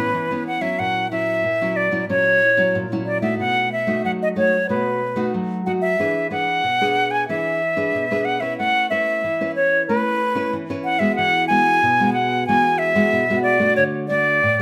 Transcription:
0.00 0.12 A2 medium
0.00 0.13 E3 medium
0.00 0.25 B3 medium
0.00 0.26 C#4 medium
0.00 0.44 B4 medium
0.14 0.30 E3 medium
0.31 0.58 E3 medium
0.31 0.59 B3 medium
0.31 0.59 C#4 medium
0.47 0.63 F#5 medium
0.61 1.06 F#3 medium
0.61 1.06 C#4 medium
0.61 1.06 E4 medium
0.61 0.81 E5 medium
0.79 1.41 A#2 medium
0.79 1.11 F#5 medium
1.11 1.42 F#3 medium
1.11 1.42 C#4 medium
1.11 1.43 E4 medium
1.11 1.78 E5 medium
1.44 2.06 A#2 medium
1.61 1.89 F#3 medium
1.61 1.89 C#4 medium
1.61 1.89 E4 medium
1.76 2.09 D5 medium
1.91 2.04 F#3 medium
1.91 2.04 C#4 medium
1.91 2.04 E4 medium
2.09 2.71 A#2 medium
2.09 2.40 F#3 medium
2.09 2.40 C#4 medium
2.09 2.41 E4 medium
2.09 2.76 C#5 medium
2.57 2.85 F#3 medium
2.57 2.85 C#4 medium
2.57 2.85 E4 medium
2.75 3.37 A#2 medium
2.92 3.19 F#3 medium
2.92 3.19 C#4 medium
2.92 3.19 E4 medium
3.06 3.21 D5 medium
3.22 3.66 A3 medium
3.22 3.66 D#4 medium
3.22 3.67 F#4 medium
3.22 3.38 E5 medium
3.39 4.01 B2 medium
3.39 3.70 F#5 medium
3.72 4.03 E5 medium
3.87 4.31 A3 medium
3.87 4.31 D#4 medium
3.87 4.32 F#4 medium
4.04 4.66 F#3 medium
4.04 4.11 F#5 medium
4.22 4.28 D#5 medium
4.36 4.56 A3 medium
4.36 4.56 D#4 soft
4.36 4.56 F#4 medium
4.36 4.67 C#5 medium
4.69 5.31 B2 medium
4.69 5.00 A3 soft
4.69 5.00 D#4 medium
4.69 5.00 F#4 medium
4.69 5.31 B4 medium
5.16 5.61 A3 medium
5.16 5.61 D#4 medium
5.16 5.61 F#4 medium
5.34 5.96 F#3 medium
5.66 5.86 A3 soft
5.66 5.86 D#4 soft
5.66 5.86 F#4 medium
5.66 5.72 F#5 medium
5.81 6.28 E5 medium
5.99 6.61 E3 medium
5.99 6.27 D4 medium
5.99 6.27 G#4 soft
5.99 6.27 B4 medium
6.31 6.62 D4 soft
6.31 6.62 G#4 soft
6.31 6.62 B4 medium
6.31 7.12 F#5 medium
6.64 7.26 B2 medium
6.81 7.24 D4 medium
6.81 7.25 G#4 medium
6.81 7.25 B4 medium
7.11 7.28 G#5 medium
7.28 7.91 E3 medium
7.28 7.60 D4 medium
7.28 7.60 G#4 soft
7.28 7.60 B4 medium
7.28 8.26 E5 medium
7.77 8.05 D4 medium
7.77 8.05 G#4 medium
7.77 8.05 B4 medium
7.95 8.56 B2 medium
8.11 8.38 D4 medium
8.11 8.38 G#4 medium
8.11 8.38 B4 medium
8.25 8.42 F#5 medium
8.40 8.86 C#4 medium
8.40 8.86 E4 medium
8.40 8.86 B4 medium
8.40 8.57 E5 medium
8.58 9.21 A3 medium
8.58 8.89 F#5 medium
8.90 9.22 C#4 soft
8.90 9.22 E4 soft
8.90 9.22 B4 medium
8.90 9.52 E5 medium
9.24 9.86 E3 medium
9.41 9.84 C#4 medium
9.41 9.84 E4 medium
9.41 9.84 B4 medium
9.56 9.86 C#5 medium
9.88 10.51 A3 medium
9.88 10.19 C#4 medium
9.88 10.20 E4 medium
9.88 10.55 B4 medium
9.88 10.20 B4 medium
10.35 10.64 C#4 medium
10.35 10.64 E4 medium
10.35 10.64 B4 medium
10.53 11.15 E3 medium
10.70 10.97 C#4 medium
10.70 10.97 E4 medium
10.70 10.98 B4 medium
10.84 11.01 F#5 medium
10.99 11.45 G#3 medium
10.99 11.45 B3 medium
10.99 11.45 F#4 medium
10.99 11.15 E5 medium
11.16 11.80 E3 medium
11.16 11.47 F#5 medium
11.48 11.81 G#3 soft
11.48 11.81 B3 medium
11.48 11.81 F#4 medium
11.48 12.10 G#5 medium
11.83 12.45 B2 medium
12.00 12.43 G#3 medium
12.00 12.44 B3 medium
12.00 12.44 F#4 medium
12.13 12.45 F#5 medium
12.47 13.10 E3 medium
12.47 12.92 G#3 medium
12.47 12.92 B3 medium
12.47 12.92 F#4 medium
12.47 12.80 G#5 loud
12.78 13.42 E5 loud
12.95 13.23 G#3 medium
12.95 13.23 B3 medium
12.95 13.24 F#4 medium
13.13 13.74 B2 medium
13.30 13.57 G#3 medium
13.30 13.57 B3 medium
13.30 13.57 F#4 medium
13.43 13.74 D5 medium
13.59 14.04 A3 medium
13.59 14.04 D4 medium
13.59 14.04 F#4 medium
13.76 14.39 D3 medium
13.76 13.84 C#5 medium
14.08 14.40 A3 medium
14.08 14.40 D4 medium
14.08 14.41 F#4 medium
14.08 14.61 D5 loud
14.43 14.61 A2 medium

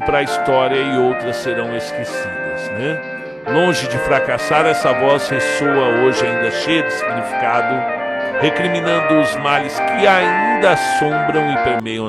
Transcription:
0.00 0.26 D3 medium
0.00 0.27 D3 medium
0.00 0.24 D4 soft
0.00 0.25 F4 soft
0.00 0.26 A4 medium
0.00 0.28 G5 medium
0.07 tambourine soft
0.25 0.69 D4 soft
0.25 0.70 F4 soft
0.25 0.72 A4 soft
0.29 0.70 C3 soft
0.29 0.75 C3 medium
0.29 0.73 F5 medium
0.29 tambourine soft
0.52 tambourine medium
0.71 1.66 A#2 medium
0.71 1.61 A#2 medium
0.71 2.05 D4 soft
0.71 2.05 F4 soft
0.71 2.06 A#4 soft
0.71 tambourine medium
0.75 1.08 F5 medium
1.10 1.22 D#5 medium
1.21 1.43 D5 medium
1.42 1.65 C5 medium
1.42 tambourine soft
1.64 2.09 D3 soft
1.64 2.07 D3 soft
1.64 1.88 D5 medium
1.64 tambourine soft
1.87 2.11 D5 medium
1.87 tambourine soft
2.06 3.25 C3 soft
2.06 3.23 C3 soft
2.06 3.41 C4 soft
2.06 3.42 D#4 soft
2.06 3.43 G4 soft
2.06 tambourine medium
2.12 3.23 C5 medium
2.79 tambourine soft
3.03 tambourine soft
3.25 tambourine medium
3.44 3.89 F3 medium
3.44 3.90 C4 medium
3.44 4.78 F4 medium
3.44 4.78 A4 soft
3.44 tambourine medium
3.48 3.80 C5 medium
3.84 3.97 D5 medium
3.92 4.36 D#3 medium
3.92 4.34 D#3 medium
3.92 4.26 C5 medium
4.16 tambourine soft
4.27 4.37 D5 medium
4.37 4.82 D3 medium
4.37 4.79 D3 medium
4.37 4.60 D#5 medium
4.37 tambourine medium
4.61 4.82 F5 medium
4.61 tambourine medium
4.79 5.27 C3 medium
4.79 5.24 C3 medium
4.79 5.67 C4 medium
4.79 5.69 G4 medium
4.79 5.69 D#5 medium
4.83 5.16 D#5 medium
4.83 tambourine medium
5.18 5.28 D5 medium
5.28 5.72 D3 medium
5.28 5.69 D3 medium
5.28 5.61 C5 medium
5.51 tambourine soft
5.63 5.76 A#4 medium
5.68 6.13 D#3 medium
5.68 6.13 C4 medium
5.68 6.14 D#4 medium
5.68 6.16 G4 medium
5.73 6.19 D#3 medium
5.73 6.19 C5 medium
5.73 tambourine medium
5.96 tambourine medium
6.14 6.64 F3 medium
6.14 6.59 F3 medium
6.14 6.59 C4 medium
6.14 7.47 F4 medium
6.14 7.47 A4 medium
6.18 6.51 C5 medium
6.18 tambourine medium
6.53 6.63 D5 medium
6.62 7.03 D3 medium
6.62 7.09 D3 medium
6.62 6.96 C5 loud
6.86 tambourine soft
7.00 7.11 D#5 medium
7.07 7.48 C3 medium
7.07 7.52 C3 medium
7.07 7.30 F5 medium
7.07 tambourine medium
7.30 7.52 G5 loud
7.30 tambourine medium
7.48 8.37 A#3 medium
7.48 8.38 D4 medium
7.48 8.39 A#4 medium
7.53 7.99 A#2 medium
7.53 7.93 A#2 medium
7.53 7.90 F5 medium
7.53 tambourine medium
7.89 7.98 D#5 medium
7.97 8.41 C3 medium
7.97 8.38 C3 medium
7.97 8.31 D5 medium
8.20 tambourine soft
8.33 8.42 C5 medium
8.38 8.86 D3 medium
8.38 8.83 D3 medium
8.38 8.82 A#3 medium
8.38 8.84 D4 medium
8.38 8.84 A#4 medium
8.42 8.89 D5 medium
8.42 tambourine medium
8.65 tambourine medium
8.83 9.28 D#3 medium
8.83 9.31 D#3 medium
8.83 9.28 A#3 medium
8.83 9.73 G4 medium
8.83 9.73 D#5 medium
8.83 tambourine medium
8.88 9.31 D#5 medium
9.31 9.75 D3 medium
9.31 9.73 D3 medium
9.54 9.60 G5 medium
9.54 tambourine soft
9.74 10.20 C3 medium
9.74 10.18 C3 medium
9.74 10.18 A#3 medium
9.74 10.19 D#4 medium
9.74 10.20 G4 medium
9.74 10.21 G5 loud
9.74 tambourine medium
10.00 tambourine medium
10.18 10.68 D3 medium
10.18 11.51 D4 medium
10.18 11.51 F4 medium
10.18 11.52 A4 medium
10.18 10.65 A5 loud
10.18 tambourine medium
10.22 10.63 D3 medium
10.66 11.10 C3 medium
10.66 11.08 C3 medium
10.66 11.10 G5 loud
10.89 tambourine soft
11.11 11.55 A2 medium
11.11 11.53 A2 medium
11.11 11.33 F5 loud
11.11 tambourine medium
11.34 11.57 G5 loud
11.34 tambourine medium
11.52 11.80 A#2 medium
11.52 11.80 D4 medium
11.52 11.80 F4 medium
11.52 11.80 A#4 medium
11.52 11.80 F5 medium
11.57 tambourine medium

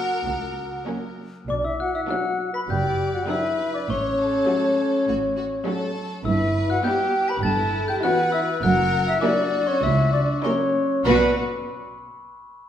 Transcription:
0.00 0.11 F#3 soft
0.00 0.11 A#3 medium
0.00 0.11 C#4 soft
0.00 0.83 F#4 medium
0.00 1.17 A#4 medium
0.00 0.83 F#5 medium
0.00 0.84 F#6 medium
0.26 0.74 C#2 medium
0.26 0.75 C#2 medium
0.86 1.33 F#3 soft
0.86 1.33 A#3 soft
0.86 1.32 C#4 soft
1.48 1.96 B1 medium
1.48 1.96 B2 medium
1.48 1.63 D4 medium
1.48 1.54 D5 medium
1.48 1.63 D6 medium
1.63 1.70 E4 soft
1.63 1.78 E5 medium
1.63 1.78 E6 soft
1.80 1.94 F#4 medium
1.80 1.94 F#5 medium
1.80 1.93 F#6 medium
1.94 2.01 E4 medium
1.94 2.01 E5 medium
1.94 2.08 E6 soft
2.07 2.54 F#3 medium
2.07 2.53 B3 medium
2.07 2.54 D4 soft
2.07 2.52 F#4 medium
2.07 2.53 F#5 medium
2.07 2.51 F#6 medium
2.54 2.60 B4 medium
2.54 2.60 B5 medium
2.54 2.68 B6 medium
2.68 3.16 F#1 medium
2.68 3.16 F#2 medium
2.68 3.12 G4 medium
2.68 3.25 D5 medium
2.68 3.16 G5 medium
2.68 3.11 G6 medium
3.13 3.20 F#4 soft
3.13 3.28 F#5 medium
3.13 3.28 F#6 soft
3.28 3.73 F#3 soft
3.28 3.73 B3 soft
3.28 3.73 D4 medium
3.28 3.73 E4 medium
3.28 3.88 B4 medium
3.28 3.72 E5 medium
3.28 3.71 E6 medium
3.73 3.80 D4 soft
3.73 3.80 D5 medium
3.73 3.87 D6 soft
3.88 4.35 A1 medium
3.88 4.35 A2 medium
3.88 5.92 C#4 medium
3.88 4.18 C#5 medium
3.88 5.92 C#5 medium
3.88 5.92 C#6 medium
4.18 5.07 A4 medium
4.47 4.92 F#3 medium
4.47 4.91 A3 medium
4.47 4.91 C#4 medium
4.47 4.91 F#4 soft
5.07 5.53 A1 medium
5.07 5.54 A2 medium
5.07 5.15 F#4 medium
5.36 5.44 F#4 soft
5.65 6.10 F#3 medium
5.65 6.10 A3 medium
5.65 6.10 C#4 medium
5.65 6.10 F#4 medium
5.65 6.24 A4 medium
6.23 6.72 G1 medium
6.23 6.72 G2 medium
6.23 6.65 E4 medium
6.23 6.83 B4 medium
6.23 6.67 E5 medium
6.23 6.66 E6 medium
6.70 6.76 F#4 medium
6.70 6.84 F#5 medium
6.70 6.83 F#6 medium
6.84 7.29 G3 medium
6.84 7.28 B3 medium
6.84 7.29 B3 medium
6.84 7.28 E4 medium
6.84 7.43 G4 medium
6.84 7.28 G4 medium
6.84 7.31 G5 medium
6.84 7.26 G6 medium
7.28 7.36 B4 medium
7.28 7.43 B5 medium
7.28 7.42 B6 medium
7.43 7.91 G1 medium
7.43 7.91 G2 medium
7.43 8.03 E4 medium
7.43 7.87 A4 medium
7.43 7.87 A5 medium
7.43 7.85 A6 medium
7.88 8.04 G4 medium
7.88 7.95 G5 medium
7.88 8.02 G6 medium
8.03 8.48 E3 medium
8.03 8.49 B3 medium
8.03 8.48 C#4 medium
8.03 8.48 E4 medium
8.03 8.17 F#4 medium
8.03 8.62 B4 medium
8.03 8.33 F#5 medium
8.03 8.31 F#6 medium
8.32 8.47 E4 medium
8.32 8.40 E5 medium
8.32 8.60 E6 medium
8.63 9.10 F#1 medium
8.63 9.10 F#2 medium
8.63 9.07 F#4 medium
8.63 9.21 A#4 medium
8.63 9.07 F#5 medium
8.63 9.04 F#6 medium
9.08 9.22 E4 medium
9.08 9.21 E5 medium
9.08 9.22 E6 medium
9.21 9.68 F#3 medium
9.21 9.68 A#3 medium
9.21 9.67 C#4 medium
9.21 9.69 D4 medium
9.21 9.68 E4 medium
9.21 10.41 F#4 medium
9.21 9.69 D5 medium
9.21 9.64 D6 medium
9.67 9.74 C#4 medium
9.67 9.85 C#5 medium
9.67 9.81 C#6 medium
9.83 10.31 C#2 medium
9.83 9.97 E4 medium
9.83 10.12 E5 medium
9.83 10.11 E6 medium
10.13 10.43 D4 medium
10.13 10.20 D5 medium
10.13 10.42 D6 medium
10.43 10.91 F#3 medium
10.43 10.91 A#3 medium
10.43 10.90 C#4 medium
10.43 11.05 C#4 medium
10.43 10.90 E4 medium
10.43 10.52 A#4 soft
10.43 11.05 C#5 medium
10.43 11.02 C#6 medium
11.05 11.39 B1 medium
11.05 11.40 B2 medium
11.05 11.31 B3 medium
11.05 11.40 F#4 medium
11.05 11.39 B4 medium
11.05 11.39 D5 medium
11.05 11.39 B5 medium

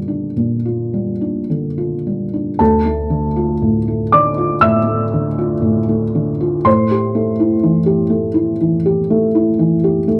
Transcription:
0.00 0.32 A#2 soft
0.00 1.50 D3 soft
0.00 0.93 G3 soft
0.00 0.08 D4 soft
0.00 0.65 F4 soft
0.00 1.48 G4 soft
0.08 0.54 D4 soft
0.36 2.55 A#2 soft
0.65 1.10 F4 soft
0.93 1.38 G3 soft
1.21 1.66 D4 soft
1.50 1.95 D3 soft
1.78 2.23 F4 soft
2.07 2.50 G3 soft
2.33 2.60 D4 soft
2.59 4.59 D2 soft
2.59 4.10 A4 soft
2.59 4.13 A5 medium
2.86 3.27 A3 soft
3.10 3.52 D3 soft
3.36 3.78 F4 soft
3.62 4.03 A2 soft
3.88 4.28 A3 soft
4.12 4.53 D3 soft
4.12 4.60 D5 soft
4.12 4.63 D6 medium
4.38 4.78 F4 soft
4.61 5.02 A2 soft
4.61 6.61 E5 medium
4.61 6.65 E6 medium
4.87 5.28 A3 soft
5.14 5.54 D3 soft
5.38 5.79 F4 soft
5.62 6.04 A2 soft
5.89 6.30 A3 soft
6.15 6.56 D3 soft
6.41 6.66 F4 soft
6.65 8.56 A2 medium
6.65 10.05 C5 medium
6.65 10.07 C6 medium
6.91 7.30 G4 soft
7.15 7.54 A3 soft
7.40 7.78 E4 soft
7.63 8.02 E3 soft
7.86 8.26 G4 soft
8.10 8.50 A3 soft
8.34 8.74 E4 soft
8.61 9.00 E3 soft
8.86 9.25 G4 soft
9.10 9.50 A3 soft
9.35 9.74 E4 soft
9.59 9.98 E3 soft
9.84 10.19 G4 soft
10.08 10.19 A3 soft

